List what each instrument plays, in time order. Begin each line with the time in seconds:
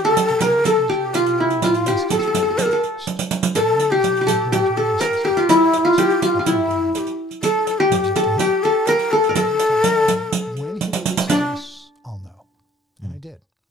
Already playing: qanun E4 G4
0.05 ney A4, qanun A4
0.17 riq
0.28 riq
0.40 ney A#4, qanun A#4, riq
0.65 ney A4, qanun A4, riq
0.90 qanun G4, ney G4
1.13 qanun F4, ney F4 F#4, riq
1.26 riq
1.39 ney E4, qanun E4
1.50 riq
1.62 ney F4, qanun F4, riq
1.74 riq
1.86 qanun G4, riq
2.10 qanun A4, ney A4 A#4, riq
2.19 qanun A4, riq
2.27 qanun A4
2.35 qanun A4, riq
2.43 qanun A4
2.50 qanun A4
2.58 qanun A4, ney C5, riq
2.62 qanun A4, ney A#4
2.71 qanun A4, riq
2.83 riq
3.07 riq
3.19 riq
3.31 riq
3.43 riq
3.55 qanun A4, ney A#4, riq
3.60 ney A4
3.79 riq
3.91 ney G4, qanun G4
4.04 riq
4.17 riq
4.21 qanun G4
4.27 qanun A4, riq
4.52 qanun G4, ney G4, riq
4.77 ney A4, qanun A4, riq
5.00 qanun A#4, ney C5, riq
5.05 ney A#4
5.13 riq
5.25 qanun G4, ney G4 A4
5.37 qanun F4, riq
5.49 ney E4, qanun E4, riq
5.73 riq
5.85 qanun F4, ney F4
5.98 qanun G4, ney A4, riq
6.03 ney G4
6.10 riq
6.22 qanun F4, ney F#4, riq
6.28 ney F4
6.39 qanun F4
6.46 ney E4, qanun E4, riq
6.71 riq
6.95 ney G4 A4, riq
7.07 riq
7.31 riq
7.43 ney A4, qanun A4, riq
7.67 riq
7.71 ney A4
7.78 ney G4, qanun G4
7.92 riq
8.04 riq
8.14 ney A4, qanun A4, riq
8.38 ney G4, qanun G4, riq
8.63 ney A4, qanun A4, riq
8.86 ney A#4, qanun A#4, riq
8.99 riq
9.11 ney A4, qanun A4
9.24 riq
9.29 qanun A#4
9.34 ney A4, qanun A4, riq
9.59 riq
9.84 ney A#4, riq
9.98 ney A4
10.08 riq
10.13 ney A#4
10.26 ney A4
10.32 riq
10.57 riq
10.81 riq
10.93 riq
11.06 riq
11.17 riq
11.29 ney D4, qanun D4, riq